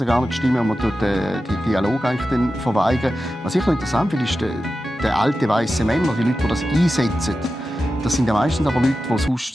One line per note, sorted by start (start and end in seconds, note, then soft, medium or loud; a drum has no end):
0.08 0.48 E2 medium
0.08 0.27 E2 medium
0.08 0.27 B2 medium
0.08 0.29 C#3 medium
0.08 0.29 E3 medium
0.08 0.29 B3 medium
0.08 0.30 C#4 medium
0.08 0.27 G#4 medium
0.08 0.28 B4 medium
0.08 0.16 C#5 medium
0.28 0.42 E2 medium
0.28 0.42 B2 medium
0.28 0.43 B3 soft
0.28 0.43 C#4 soft
0.28 0.43 G#4 medium
0.28 0.44 B4 medium
0.43 0.62 E2 medium
0.43 0.64 C#3 medium
0.43 0.62 C#3 medium
0.43 0.64 E3 medium
0.43 0.65 B3 medium
0.43 0.65 C#4 medium
0.43 0.63 G#4 medium
0.43 0.64 B4 medium
0.64 0.77 E2 medium
0.64 0.78 C#3 medium
0.64 0.79 B3 soft
0.64 0.78 C#4 soft
0.64 0.79 G#4 medium
0.64 0.79 B4 medium
0.64 muted upright bass stroke medium
0.79 1.18 B1 medium
0.79 0.97 E2 medium
0.79 0.98 B2 medium
0.79 1.00 B3 medium
0.79 0.99 C#4 medium
0.79 0.98 G#4 medium
0.79 0.99 B4 medium
0.90 1.00 G#4 medium
0.99 1.12 E2 medium
0.99 1.13 B2 medium
0.99 1.14 B3 soft
0.99 1.13 C#4 soft
0.99 1.15 F#4 medium
0.99 1.14 G#4 medium
0.99 1.13 B4 soft
1.14 1.32 E2 medium
1.14 1.34 C#3 medium
1.14 1.33 C#3 medium
1.14 1.34 E3 medium
1.14 1.35 B3 medium
1.14 1.35 C#4 medium
1.14 1.33 G#4 medium
1.14 1.34 B4 medium
1.34 1.47 E2 medium
1.34 1.48 C#3 medium
1.34 1.49 B3 soft
1.34 1.49 C#4 soft
1.34 1.39 F#4 medium
1.34 1.49 G#4 soft
1.34 1.49 B4 medium
1.34 muted upright bass stroke medium
1.49 1.67 E2 medium
1.49 1.88 E2 loud
1.49 1.68 B2 medium
1.49 1.70 C#3 medium
1.49 1.70 E3 medium
1.49 1.70 B3 medium
1.49 1.70 C#4 medium
1.49 1.68 G#4 medium
1.49 1.69 B4 medium
1.69 1.82 E2 medium
1.69 1.83 B2 medium
1.69 1.85 B3 soft
1.69 1.84 C#4 soft
1.69 1.84 G#4 medium
1.69 1.85 B4 medium
1.84 2.02 E2 medium
1.84 2.03 C#3 medium
1.84 2.05 C#3 medium
1.84 2.05 E3 medium
1.84 2.06 B3 medium
1.84 2.05 C#4 medium
1.84 2.04 G#4 medium
1.84 2.05 B4 medium
2.04 2.17 E2 medium
2.04 2.18 C#3 medium
2.04 2.20 B3 soft
2.04 2.18 C#4 soft
2.04 2.19 G#4 medium
2.04 2.20 B4 medium
2.04 2.19 C#5 medium
2.04 muted upright bass stroke medium
2.19 2.58 B1 medium
2.19 2.38 E2 medium
2.19 2.38 B2 loud
2.19 2.41 B3 medium
2.19 2.40 C#4 medium
2.19 2.39 G#4 medium
2.19 2.40 B4 medium
2.19 2.71 E5 loud
2.39 2.53 E2 medium
2.39 2.53 B2 medium
2.39 2.54 B3 soft
2.39 2.54 C#4 soft
2.39 2.54 G#4 medium
2.39 2.55 B4 medium
2.54 2.73 E2 medium
2.54 2.75 C#3 medium
2.54 2.73 C#3 medium
2.54 2.75 E3 medium
2.54 2.75 B3 medium
2.54 2.75 C#4 medium
2.54 2.73 G#4 medium
2.54 2.74 B4 medium
2.74 2.88 E2 medium
2.74 2.88 C#3 medium
2.74 2.89 B3 soft
2.74 2.89 C#4 soft
2.74 2.89 G#4 medium
2.74 2.89 B4 medium
2.74 muted upright bass stroke medium
2.89 3.08 E2 medium
2.89 3.28 E2 medium
2.89 3.08 B2 medium
2.89 3.10 C#3 medium
2.89 3.10 E3 medium
2.89 3.10 B3 medium
2.89 3.10 C#4 medium
2.89 3.08 G#4 loud
2.89 3.09 B4 medium
2.89 3.10 C#5 medium
3.09 3.23 E2 medium
3.09 3.23 B2 medium
3.09 3.24 B3 soft
3.09 3.24 C#4 soft
3.09 3.24 G#4 medium
3.09 3.25 B4 soft
3.24 3.43 E2 medium
3.24 3.45 C#3 medium
3.24 3.43 C#3 medium
3.24 3.45 E3 medium
3.24 3.45 B3 medium
3.24 3.45 C#4 medium
3.24 3.43 G#4 medium
3.24 3.44 B4 medium
3.44 3.58 E2 medium
3.44 3.58 C#3 medium
3.44 3.58 B3 medium
3.44 3.57 C#4 soft
3.44 3.59 G#4 medium
3.44 3.59 B4 medium
3.44 muted upright bass stroke medium
3.58 3.98 B1 medium
3.58 3.78 E2 medium
3.58 3.78 B2 medium
3.58 3.80 B3 medium
3.58 3.79 C#4 medium
3.58 3.78 G#4 medium
3.58 3.79 B4 medium
3.79 3.93 E2 medium
3.79 3.93 B2 medium
3.79 3.94 B3 soft
3.79 3.93 C#4 soft
3.79 3.96 F#4 medium
3.79 3.94 G#4 medium
3.79 3.94 B4 medium
3.94 4.13 E2 medium
3.94 4.15 C#3 medium
3.94 4.13 C#3 medium
3.94 4.15 E3 medium
3.94 4.15 B3 medium
3.94 4.15 C#4 medium
3.94 4.13 G#4 medium
3.94 4.14 B4 medium
4.14 4.28 E2 medium
4.14 4.28 C#3 medium
4.14 4.29 B3 soft
4.14 4.28 C#4 soft
4.14 4.30 F#4 medium
4.14 4.29 G#4 soft
4.14 4.29 B4 soft
4.14 muted upright bass stroke medium
4.28 4.48 E2 medium
4.28 4.68 E2 medium
4.28 4.48 B2 medium
4.28 4.50 C#3 medium
4.28 4.49 E3 medium
4.28 4.50 B3 medium
4.28 4.50 C#4 medium
4.28 4.48 G#4 medium
4.28 4.49 B4 medium
4.49 4.63 E2 medium
4.49 4.63 B2 medium
4.49 4.64 B3 soft
4.49 4.63 C#4 soft
4.49 4.64 G#4 medium
4.49 4.64 B4 soft
4.63 4.83 E2 medium
4.63 4.85 C#3 medium
4.63 4.83 C#3 medium
4.63 4.84 E3 medium
4.63 4.85 B3 medium
4.63 4.85 C#4 medium
4.63 4.83 G#4 medium
4.63 4.85 B4 medium
4.84 4.98 E2 medium
4.84 4.98 C#3 medium
4.84 4.99 B3 soft
4.84 4.98 C#4 soft
4.84 4.99 G#4 medium
4.84 4.99 B4 soft
4.84 4.99 C#5 medium
4.84 muted upright bass stroke medium
4.99 5.14 B1 medium
4.99 5.18 E2 medium
4.99 5.18 B2 medium
4.99 5.20 B3 medium
4.99 5.20 C#4 medium
4.99 5.18 G#4 medium
4.99 5.19 B4 medium
4.99 5.51 E5 medium
5.19 5.33 E2 medium
5.19 5.33 B2 medium
5.19 5.34 B3 soft
5.19 5.33 C#4 soft
5.19 5.34 G#4 medium
5.19 5.34 B4 soft
5.34 5.53 E2 medium
5.34 5.55 C#3 medium
5.34 5.53 C#3 medium
5.34 5.55 E3 medium
5.34 5.55 B3 medium
5.34 5.55 C#4 medium
5.34 5.53 G#4 medium
5.34 5.54 B4 medium
5.54 5.68 E2 medium
5.54 5.68 C#3 medium
5.54 5.68 B3 soft
5.54 5.68 C#4 medium
5.54 5.69 G#4 medium
5.54 5.69 B4 medium
5.68 6.08 E2 medium
5.68 5.88 E2 medium
5.68 5.88 B2 medium
5.68 5.90 C#3 medium
5.68 5.90 E3 medium
5.68 5.90 B3 loud
5.68 5.90 C#4 loud
5.68 5.88 G#4 medium
5.68 5.89 B4 loud
5.68 kick loud
5.68 crash loud
5.89 6.03 E2 medium
5.89 6.03 B2 medium
5.89 6.04 B3 soft
5.89 6.02 C#4 soft
5.89 6.04 G#4 medium
5.89 6.05 B4 soft
5.89 closed hi-hat medium
6.04 6.23 E2 medium
6.04 6.23 C#3 medium
6.04 6.25 B3 medium
6.04 6.25 C#4 medium
6.04 6.23 G#4 medium
6.04 6.25 B4 medium
6.04 snare loud
6.04 closed hi-hat medium
6.24 6.38 E2 medium
6.24 6.38 C#3 medium
6.24 6.39 B3 soft
6.24 6.39 C#4 soft
6.24 6.39 G#4 medium
6.24 6.40 B4 medium
6.24 muted upright bass stroke medium
6.24 closed hi-hat medium
6.39 6.78 B1 medium
6.39 6.58 E2 medium
6.39 6.60 C#3 medium
6.39 6.58 D3 medium
6.39 6.60 E3 medium
6.39 6.61 B3 medium
6.39 6.61 C#4 medium
6.39 6.59 G#4 loud
6.39 6.60 B4 medium
6.39 6.60 C#5 loud
6.39 kick loud
6.39 closed hi-hat medium
6.60 6.73 E2 medium
6.60 6.73 D3 medium
6.60 6.75 B3 soft
6.60 6.74 C#4 soft
6.60 6.74 G#4 medium
6.60 6.75 B4 medium
6.60 6.74 C#5 medium
6.60 closed hi-hat medium
6.74 6.93 E2 medium
6.74 6.93 C#3 medium
6.74 6.96 B3 medium
6.74 6.95 C#4 medium
6.74 6.94 G#4 medium
6.74 6.95 B4 medium
6.74 kick medium
6.74 snare loud
6.74 closed hi-hat medium
6.95 7.08 E2 medium
6.95 7.08 C#3 medium
6.95 7.10 B3 soft
6.95 7.09 C#4 medium
6.95 7.09 G#4 medium
6.95 7.10 B4 medium
6.95 muted upright bass stroke medium
6.95 snare soft
6.95 closed hi-hat medium
7.09 7.48 E2 medium
7.09 7.28 E2 medium
7.09 7.28 B2 medium
7.09 7.30 C#3 medium
7.09 7.30 E3 medium
7.09 7.31 B3 medium
7.09 7.30 C#4 medium
7.09 7.29 G#4 medium
7.09 7.30 B4 loud
7.09 kick loud
7.09 closed hi-hat medium
7.30 7.43 E2 medium
7.30 7.43 B2 medium
7.30 7.45 B3 soft
7.30 7.44 C#4 soft
7.30 7.45 G#4 medium
7.30 7.45 B4 medium
7.30 closed hi-hat medium
7.44 7.63 E2 medium
7.44 7.63 C#3 loud
7.44 7.66 B3 medium
7.44 7.65 C#4 medium
7.44 7.64 G#4 medium
7.44 7.65 B4 medium
7.44 snare loud
7.44 closed hi-hat medium
7.65 7.78 E2 medium
7.65 7.78 C#3 medium
7.65 7.79 B3 medium
7.65 7.79 C#4 medium
7.65 7.79 G#4 medium
7.65 7.79 B4 medium
7.65 muted upright bass stroke medium
7.65 closed hi-hat medium
7.79 8.18 B1 medium
7.79 7.98 E2 medium
7.79 8.00 C#3 loud
7.79 7.98 D3 medium
7.79 8.00 E3 medium
7.79 8.00 B3 loud
7.79 8.00 C#4 medium
7.79 7.99 G#4 loud
7.79 8.00 B4 medium
7.79 kick loud
7.79 closed hi-hat medium
7.99 8.13 E2 medium
7.99 8.13 D3 medium
7.99 8.14 B3 medium
7.99 8.12 C#4 soft
7.99 8.14 G#4 medium
7.99 8.15 B4 medium
7.99 closed hi-hat medium
8.13 8.33 E2 medium
8.13 8.33 C#3 medium
8.13 8.35 B3 medium
8.13 8.34 C#4 medium
8.13 8.33 G#4 medium
8.13 8.34 B4 medium
8.13 kick medium
8.13 snare loud
8.13 closed hi-hat medium
8.34 8.48 E2 medium
8.34 8.48 C#3 medium
8.34 8.49 B3 medium
8.34 8.49 C#4 soft
8.34 8.49 G#4 medium
8.34 8.49 B4 medium
8.34 muted upright bass stroke medium
8.34 closed hi-hat medium
8.48 8.87 E2 medium
8.48 8.67 E2 medium
8.48 8.68 B2 medium
8.48 8.70 C#3 loud
8.48 8.70 E3 medium
8.48 8.70 B3 loud
8.48 8.70 C#4 medium
8.48 8.68 G#4 loud
8.48 8.69 B4 loud
8.48 kick loud
8.48 closed hi-hat medium
8.69 8.83 E2 medium
8.69 8.83 B2 medium
8.69 8.83 B3 soft
8.69 8.82 C#4 soft
8.69 8.84 G#4 medium
8.69 8.84 B4 soft
8.69 closed hi-hat medium
8.83 9.02 E2 medium
8.83 9.03 C#3 medium
8.83 9.05 B3 medium
8.83 9.04 C#4 medium
8.83 9.03 G#4 medium
8.83 9.04 B4 medium
8.83 snare loud
8.83 closed hi-hat medium
9.04 9.17 E2 medium
9.04 9.18 C#3 medium
9.04 9.19 B3 medium
9.04 9.18 C#4 soft
9.04 9.19 G#4 medium
9.04 9.19 B4 medium
9.04 muted upright bass stroke medium
9.04 closed hi-hat medium
9.18 9.28 B1 medium
9.18 9.28 E2 medium
9.18 9.28 C#3 medium
9.18 9.28 D3 medium
9.18 9.28 E3 medium
9.18 9.28 B3 medium
9.18 9.28 C#4 medium
9.18 9.28 G#4 medium
9.18 9.28 B4 medium
9.18 9.28 C#5 loud
9.18 kick loud
9.18 closed hi-hat medium